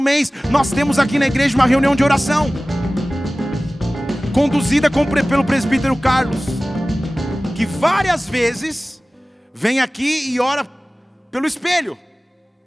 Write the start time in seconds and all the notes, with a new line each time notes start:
0.44 C2 C3 D#3 F3 A#3 D4 F4, kick, closed hi-hat, shekere
0.58 G3, snare, closed hi-hat, shekere
0.72 F3, snare, closed hi-hat, high conga, shekere
0.86 G2 A#3 D4 F4, closed hi-hat, high conga, shekere
1.00 C3 D3 F3 A#3 D4, closed hi-hat, high conga, shekere
1.14 A#3 D4 F4, snare, closed hi-hat, high conga, shekere
1.28 C2 D#3, kick, open hi-hat, shekere
1.43 closed hi-hat, shekere
1.56 C2 C3 F3 A#3 C4, kick, closed hi-hat, shekere
1.70 D#3 A#3 D4 F4, closed hi-hat, shekere
1.85 snare, closed hi-hat, high conga, shekere
1.99 C3 G3, kick, snare, closed hi-hat, shekere
2.12 C3 F3 A#3 C4, closed hi-hat, shekere
2.26 F3 A#3 D4 F4, high conga, shekere
2.41 D#2, kick, closed hi-hat, high conga, shekere
2.54 D#3, snare, closed hi-hat, shekere
2.68 A#1 C3 F3 A#3 C4 D4 G#4, kick, closed hi-hat, shekere
2.83 G3, kick, closed hi-hat, shekere
2.97 F3, snare, closed hi-hat, high conga, shekere
3.10 F2 C4 D4 G#4, snare, closed hi-hat, shekere
3.24 C3 D3 F3 A#3 D4, closed hi-hat, high conga, shekere
3.38 C4 D4 G#4, snare, closed hi-hat, high conga, shekere
3.53 A#1 D#3, kick, snare, open hi-hat, shekere
3.68 closed hi-hat, shekere
3.81 A#1 C3 F3 A#3 D4, kick, closed hi-hat, shekere
3.94 C4 D4 G#4, muted clean electric guitar stroke, closed hi-hat, shekere
4.09 snare, closed hi-hat, high conga, shekere
4.23 A#2 G3, kick, snare, closed hi-hat, shekere
4.37 C3 F3 A#3 D4, closed hi-hat, shekere
4.51 F3 C4 D4 G#4, snare, closed hi-hat, high conga, shekere
4.64 D2, kick, open hi-hat, shekere
4.79 D#3, snare, closed hi-hat, shekere
4.92 C2 C3 D#3 F3 A#3 D4 F4, muted clean electric guitar stroke, kick, closed hi-hat, shekere
5.07 G3, closed hi-hat, shekere
5.20 F3, snare, closed hi-hat, high conga, shekere
5.35 G2 A#3 D4 F4, snare, closed hi-hat, shekere
5.49 C3 F3 A#3 D4, muted clean electric guitar stroke, closed hi-hat, high conga, shekere
5.62 A#3 D4 F4, snare, closed hi-hat, high conga, shekere
5.77 C2 D#3, kick, snare, open hi-hat, shekere
5.92 closed hi-hat, shekere
6.05 C2 C3 F3 A#3 D4, kick, snare, closed hi-hat, shekere
6.19 D#3 A#3 D4 F4, closed hi-hat, shekere
6.33 snare, closed hi-hat, high conga, shekere
6.47 C3 G3, kick, snare, closed hi-hat, shekere
6.60 C3 F3 A#3 D4, closed hi-hat, shekere
6.75 F3 A#3 D4 F4, high conga, shekere
6.89 D#2, kick, closed hi-hat, high conga, shekere
7.03 D#3, snare, closed hi-hat, shekere
7.16 A#1 C3 F3 A#3 C4 D4 G#4, kick, closed hi-hat, shekere
7.31 G3, kick, snare, closed hi-hat, shekere
7.44 F3, snare, closed hi-hat, high conga, shekere
7.58 F2 C4 D4 G#4, snare, closed hi-hat, shekere
7.72 C3 D3 F3 A#3 D4, closed hi-hat, shekere
7.86 C4 D4 G#4, snare, closed hi-hat, high conga, shekere
8.00 A#1 D#3, kick, snare, open hi-hat, shekere
8.15 closed hi-hat, shekere
8.28 A#1 C3 D3 F3 A#3 F4, kick, closed hi-hat, shekere
8.42 D#3 C4 D4 G#4, closed hi-hat, shekere
8.56 snare, closed hi-hat, high conga, shekere
8.70 A#2 G3, kick, snare, closed hi-hat, shekere
8.83 C3 F3 A#3 D4, closed hi-hat, shekere
8.98 F3 C4 D4 G#4, snare, closed hi-hat, high conga, shekere
9.12 D2, kick, open hi-hat, high conga, shekere
9.27 D#3, snare, closed hi-hat, shekere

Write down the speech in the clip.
mês, nós temos aqui na igreja uma reunião de oração conduzida pelo presbítero Carlos, que várias vezes vem aqui e ora pelo espelho,